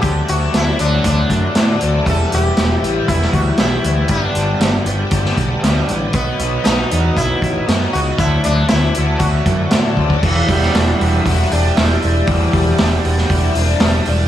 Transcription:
0.00 D2 D3 F#3 A3 D4 G4 A4 D5 F#5, kick, closed hi-hat
0.28 D2 F#4, closed hi-hat
0.54 D2 E4, snare, closed hi-hat
0.77 D2 D3 F#3 A3 D4, closed hi-hat
1.04 D2 D4, kick, closed hi-hat
1.30 F#2, kick, closed hi-hat
1.54 A2 D3 F#3 A3 D4, snare, closed hi-hat
1.81 D2, closed hi-hat
2.05 E1 E3 G3 B3 E4 B4 E5 G5, kick, closed hi-hat
2.10 A4
2.32 E1 G4, closed hi-hat
2.57 E1, snare, closed hi-hat
2.82 A1 E3 G3 B3 E4, closed hi-hat
3.08 E1 E4, kick, closed hi-hat
3.22 snare
3.33 D2 F#4, kick, closed hi-hat
3.57 B1 E3 G3 B3 E4, snare, closed hi-hat
3.62 E4
3.84 D2, closed hi-hat
4.08 G1 G2 D3 G3 D4 D5, kick, closed hi-hat
4.12 B3 D4
4.35 G1, closed hi-hat
4.60 G1, snare, closed hi-hat
4.86 G1 G2 D3 G3 B3 D4, closed hi-hat
5.11 G1, kick, closed hi-hat
5.25 snare
5.37 B1, kick, closed hi-hat
5.63 D2 G2 D3 G3 B3 D4, snare, closed hi-hat
5.88 A1, closed hi-hat
6.13 B1 B2 F#3 B3 D#4 D#5 F#5, kick, closed hi-hat
6.39 B1, closed hi-hat
6.64 B1 D#4, snare, closed hi-hat
6.91 E2 B2 F#3 B3 D#4, closed hi-hat
7.17 B1 E4, kick, closed hi-hat
7.42 A1, kick, closed hi-hat
7.67 F#2 B2 F#3 B3 D#4, snare, closed hi-hat
7.93 C#2 F#4, closed hi-hat
8.17 D2 D3 F#3 A3 E4 A4 D5, kick, closed hi-hat
8.22 D4
8.44 D2 D4, closed hi-hat
8.68 D2 E4, snare, closed hi-hat
8.94 D2 D3 F#3 A3 D4, closed hi-hat
9.19 D2 F#4, kick, closed hi-hat
9.46 F#2, kick, closed hi-hat
9.71 A2 D3 F#3 A3, snare, closed hi-hat
9.75 D4
9.97 D2, kick
10.10 kick
10.22 E1 E3, kick, crash
10.47 E1 G3 D4 E4 F#4, kick, open hi-hat
10.62 snare
10.73 E1 D4, snare, open hi-hat
10.99 E1 G3, open hi-hat
11.26 E1 E4 F#4, kick, open hi-hat
11.51 E1 D4 G4, open hi-hat
11.76 E1 G3 E4, snare, open hi-hat
12.02 E1 D4, open hi-hat
12.26 E1 E3 G3 D4 F#4, kick, open hi-hat
12.53 E1 G3, kick, open hi-hat
12.78 E1 D4, snare, open hi-hat
13.05 E1 G3, open hi-hat
13.18 snare
13.29 E1 G3 D4 E4 F#4, kick, open hi-hat
13.55 E1 D4, open hi-hat
13.80 E1 G3, snare, open hi-hat
14.05 E1 D4, open hi-hat

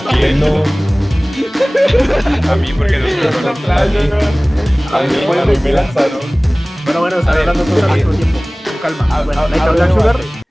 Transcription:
0.00 F#3, ride
0.11 E1, kick
0.22 ride
0.34 A3
0.44 F#3, ride
0.56 G2
0.66 E3, snare, clap, ride
0.78 snare
0.89 kick, ride
1.00 snare
1.11 E2 A3, kick, ride
1.22 F#3, snare
1.33 A3, ride
1.55 F#3, snare, clap, ride
1.77 ride
1.89 E1, kick
2.00 ride
2.22 B1 E3, ride
2.34 E2
2.44 snare, clap, ride
2.66 E1 E3, ride
2.78 kick
2.89 B1, kick, ride
3.00 B2
3.10 D3, ride
3.22 A2, ride
3.33 E3, snare, clap, ride
3.55 D3, ride
3.67 F#1, kick
3.78 ride
3.89 E3
4.00 D3, ride
4.12 D2
4.22 B2, snare, clap, ride
4.34 snare
4.44 kick, ride
4.56 snare
4.66 B1 E3, kick, ride
4.78 D3, snare
4.88 E3, ride
5.10 D3, snare, clap, ride
5.33 ride
5.44 F#1, kick
5.55 ride
5.77 B2, ride
5.99 snare, clap, ride
6.21 B2, ride
6.33 kick
6.44 E2, kick, ride
6.56 E3
6.66 F#3, ride
6.78 D3, ride
6.88 A3, snare, clap, ride
7.10 F#3, ride
7.22 E1, kick
7.33 ride
7.45 A3
7.55 F#3, snare, ride
7.61 snare, ride
7.67 G2, snare, ride
7.72 snare, ride
7.77 E3, snare, clap, ride
7.89 snare
8.00 kick, ride
8.11 snare
8.22 E2 A3, kick, ride
8.34 F#3, snare
8.44 A3, ride
8.66 F#3, snare, clap, ride
8.89 ride
9.00 E1, kick
9.11 ride
9.33 F#3, ride
9.45 E3
9.55 B1 F#3, snare, clap, ride
9.67 F#3
9.77 E2 E3, ride
9.89 kick
9.99 B1, kick, ride
10.11 B2
10.21 D3, ride
10.33 A2, ride

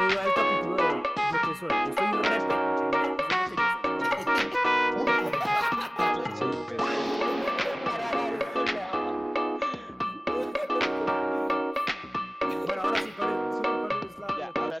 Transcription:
0.09 B1, clap, shaker
0.25 C#5, shaker
0.36 C#2 B3 D#4 F4 G#4 C#5, high agogo, shaker
0.63 shaker
0.78 B3 D#4 F4 G#4 B4, cross-stick, high agogo, shaker
0.90 low woodblock, shaker
1.05 cross-stick, high agogo
1.17 G#4, kick, open hi-hat, shaker
1.32 B1 A#4, shaker
1.43 kick, high agogo, shaker
1.70 C#2 B3 D#4 F4 G#4, kick, cross-stick, high agogo, shaker
1.85 shaker
1.97 G#4, cross-stick, low woodblock, shaker
2.12 B3 D#4 F4 G#4, high agogo
2.23 B1 C#4 D#4 F#4 A#4, clap, shaker
2.40 shaker
2.50 C#4 D#4 F#4 A#4, kick, high agogo, shaker
2.77 shaker
2.93 C#4 D#4 F#4 A#4, cross-stick, high agogo, shaker
3.04 low woodblock, shaker
3.19 cross-stick, high agogo
3.31 F#4, kick, clap, open hi-hat, shaker
3.46 B1, shaker
3.57 A#4, kick, high agogo, shaker
3.84 A#1 C#4 D#4 F#4 A#4, cross-stick, high agogo, shaker
3.99 A#4, shaker
4.11 cross-stick, low woodblock, shaker
4.26 C#4 D#4 F#4 A#4, high agogo
4.38 F#1, clap, shaker
4.54 B4, shaker
4.64 G#1 B3 D#4 F#4 A#4 B4, high agogo, shaker
4.91 shaker
5.07 B3 D#4 F#4 A#4, cross-stick, high agogo, shaker
5.18 low woodblock, shaker
5.33 cross-stick, mid tom, high agogo
5.45 G#4, kick, open hi-hat, shaker
5.61 F#1 A#4, shaker
5.72 kick, high tom, high agogo, shaker
5.98 G#1 B3 D#4 F#4 G#4 A#4, mid tom, high agogo, shaker
6.14 G#1, shaker
6.25 G#2, mid tom, low woodblock, shaker
6.41 B3 D#4 F#4 A#4, mid tom, high agogo
6.52 G#1, floor tom, open hi-hat, shaker
6.68 floor tom, shaker
6.79 F#1 A#3 C#4 F4 G#4, kick, crash, downlifter, high agogo
7.21 A#3 C#4 F4 G#4, cross-stick, high agogo
7.48 cross-stick, high agogo
7.59 kick, clap
7.75 F1
7.86 kick, high agogo
8.13 F#1 A#3 C#4 F4 G#4, cross-stick, high agogo
8.41 cross-stick
8.55 A#3 C#4 F4 G#4, high agogo
8.67 B1, clap
8.93 C#2 B3 D#4 F4 G#4, high agogo
9.35 B3 D#4 F4 G#4, cross-stick, high agogo
9.62 cross-stick, high agogo
9.74 kick
9.89 B1
10.00 kick, high agogo
10.27 C#2 B3 D#4 F4 G#4, kick, cross-stick, high agogo
10.55 cross-stick
10.69 B3 D#4 F4 G#4, high agogo
10.81 B1 C#4 D#4 F#4 A#4, clap
11.07 C#4 D#4 F#4 A#4, kick, high agogo
11.50 C#4 D#4 F#4 A#4, cross-stick, high agogo
11.76 cross-stick, high agogo
11.88 kick, clap
12.04 B1
12.15 kick, high agogo
12.41 A#1 C#4 D#4 F#4 A#4, cross-stick, high agogo
12.69 cross-stick
12.84 C#4 D#4 F#4 A#4, high agogo
12.95 F#1, clap
13.21 G#1 B3 D#4 F#4 A#4, high agogo
13.64 B3 D#4 F#4 A#4, cross-stick, high agogo
13.90 cross-stick, mid tom, high agogo
14.02 kick
14.18 F#1
14.29 kick, high agogo
14.56 G#1 B3 D#4 F#4 A#4, kick, cross-stick, high agogo

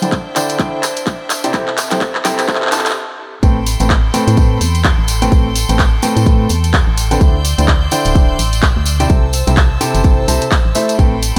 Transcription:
Already playing: D4 C5 E5 G5
0.02 D3 E4 C5 D5 G5, closed hi-hat, tambourine, high conga
0.12 kick, clap, closed hi-hat, tambourine
0.36 D3 E4 C5 D5 G5, clap, open hi-hat, tambourine
0.49 closed hi-hat, tambourine
0.59 D3 E4 C5 D5 G5, kick, clap, closed hi-hat, tambourine
0.83 clap, open hi-hat, tambourine
0.96 closed hi-hat, tambourine
1.07 kick, clap, closed hi-hat, tambourine
1.30 clap, open hi-hat, tambourine
1.44 C3 E4 C5 D5 G5, closed hi-hat, tambourine
1.53 C3 C4 E4 A4 C5 G5, kick, clap, closed hi-hat, tambourine
1.68 clap
1.78 clap, open hi-hat, tambourine
1.91 C3 E4 A4 C5 G5, clap, closed hi-hat, tambourine, high conga
2.01 kick, clap, closed hi-hat, tambourine
2.15 clap
2.25 C3 E4 A4 C5 G5, clap, open hi-hat, tambourine, high conga
2.39 clap, closed hi-hat, tambourine
2.48 C3 E4 A4 C5 G5, kick, clap, closed hi-hat, tambourine
2.55 clap
2.62 clap
2.67 clap
2.72 C3 E4 A4 C5 A5, clap, open hi-hat, tambourine
2.79 clap
2.86 clap, closed hi-hat, tambourine
2.91 clap
3.43 A1 A2 C4 A4 B4 G5 B5 C6, kick, closed hi-hat, tambourine
3.66 open hi-hat, tambourine
3.80 A1 A2 C4 A4 B4 G5, closed hi-hat, tambourine
3.90 kick, clap, closed hi-hat, tambourine
4.14 A2 C4 A4 B4 G5, open hi-hat, tambourine
4.27 A2, closed hi-hat, tambourine
4.37 A2 C4 A4 B4 G5, kick, closed hi-hat, tambourine
4.61 E2, open hi-hat, tambourine
4.75 closed hi-hat, tambourine
4.84 kick, clap, closed hi-hat, tambourine
4.98 A1
5.08 open hi-hat, tambourine
5.22 A2 C4 A4 B4 G5, closed hi-hat, tambourine
5.32 A1 A2 C4 A4 B4 G5 A5, kick, closed hi-hat, tambourine
5.56 open hi-hat, tambourine
5.69 A1 A2 C4 A4 B4 G5, closed hi-hat, tambourine
5.79 kick, clap, closed hi-hat, tambourine
6.02 A2 C4 A4 B4 G5, open hi-hat, tambourine
6.16 A2, closed hi-hat, tambourine
6.26 A2 C4 A4 B4 G5, kick, closed hi-hat, tambourine
6.49 E2, open hi-hat, tambourine
6.64 closed hi-hat, tambourine
6.74 kick, clap, closed hi-hat, tambourine
6.87 A1
6.97 open hi-hat, tambourine
7.11 D3 C4 A4 B4 G5, closed hi-hat, tambourine
7.21 D2 D3 E4 C5 D5 G5 C6 E6 G6, kick, closed hi-hat, tambourine
7.45 open hi-hat, tambourine
7.58 D2 D3 E4 C5 D5 G5, closed hi-hat, tambourine
7.68 kick, clap, closed hi-hat
7.91 D3 E4 C5 D5 G5, open hi-hat, tambourine
8.05 D1, closed hi-hat, tambourine
8.15 D3 E4 C5 D5 G5, kick, closed hi-hat, tambourine
8.39 A1, open hi-hat, tambourine
8.53 closed hi-hat, tambourine
8.62 kick, clap, closed hi-hat, tambourine
8.76 D2
8.85 open hi-hat, tambourine
9.00 C3 E4 C5 D5 G5, closed hi-hat, tambourine
9.09 C2 C3 E4 A4 C5 A5, kick, closed hi-hat, tambourine
9.33 open hi-hat, tambourine
9.47 C2 C3 E4 A4 C5 G5, closed hi-hat, tambourine
9.57 kick, clap, closed hi-hat, tambourine
9.81 C3 E4 A4 C5 G5, open hi-hat, tambourine
9.95 G1, closed hi-hat, tambourine
10.04 C3 E4 A4 C5 G5, kick, closed hi-hat, tambourine
10.28 C2 C3 E4 A4 C5 A5, open hi-hat, tambourine
10.42 closed hi-hat, tambourine
10.51 kick, clap, closed hi-hat, tambourine
10.65 A1
10.75 A3 E4 A4 C5 E5, open hi-hat, tambourine
10.89 closed hi-hat, tambourine
10.99 A1 A2 C4 A4 B4 G5 B5 C6, kick, closed hi-hat, tambourine
11.22 open hi-hat, tambourine

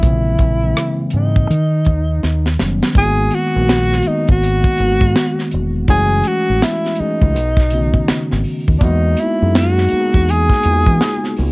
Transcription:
Already playing: E4
0.03 A#1 C3 E3 G#3 A#3 C4, kick, closed hi-hat
0.10 C#3
0.38 A#1, kick, closed hi-hat
0.63 C#3 E3 G#3 A#3 C4
0.77 cross-stick, closed hi-hat
1.10 G#2 C#3 E3 G#3, closed hi-hat
1.15 A#3 C4 D#4
1.36 kick
1.50 D#3, closed hi-hat
1.85 D#2, kick, closed hi-hat
2.23 D#2, snare
2.46 snare
2.59 F#1 D#3 F#3 G3 B3 C#4, snare
2.83 snare
2.95 G#1 D#3 G#3 A#3 B3 E4 G#4, kick, closed hi-hat
3.04 F#4
3.31 F#4, closed hi-hat
3.55 A#1 D#3 G#3 A#3 B3 F#4
3.69 snare, closed hi-hat
3.92 snare
4.03 D#3 G#3, closed hi-hat
4.07 A#3 B3 D#4 F#4, muted fingered electric bass stroke
4.27 G#1 F#4, kick, closed hi-hat
4.43 closed hi-hat
4.64 kick, closed hi-hat
4.78 G#1 D#3 G#3 A#3 B3 F#4, closed hi-hat
5.01 G#2, kick
5.16 snare, closed hi-hat
5.39 snare
5.51 E1, closed hi-hat
5.88 F#1 E3 G#3 A3 C#4 F#4 G#4, kick, closed hi-hat
6.24 F#4, closed hi-hat
6.50 A1
6.62 E4, snare, closed hi-hat
6.85 snare
6.95 E3 G#3 A3, closed hi-hat
7.00 C#4 D#4 G#4, muted fingered electric bass stroke
7.22 C#2, kick
7.36 B1, closed hi-hat
7.57 kick, snare, closed hi-hat
7.70 C#3 A3 B3 C#4 F#4, closed hi-hat
7.78 D#3
7.94 kick
8.08 muted fingered electric bass stroke, snare, closed hi-hat
8.31 G#1, snare
8.44 open hi-hat
8.68 D#2, kick
8.78 E2 F#3 A#3 D4, kick, closed hi-hat
8.82 B3 D#4 F#4
8.88 G#3
9.17 E4, closed hi-hat
9.41 F#2 G#3 A#3 B3 D#4 G#4
9.55 F#4, snare, closed hi-hat
9.78 snare
9.88 G#3 A#3, closed hi-hat
9.92 B3 D#4 F#4, muted fingered electric bass stroke
10.00 G#4
10.13 E2, kick, closed hi-hat
10.29 G#4, closed hi-hat
10.49 kick, snare
10.63 E2 G#3 A#3 B3 D#4 F4, closed hi-hat
10.73 F#4
10.86 E3, kick
11.01 snare, closed hi-hat
11.24 snare
11.36 C#2, open hi-hat

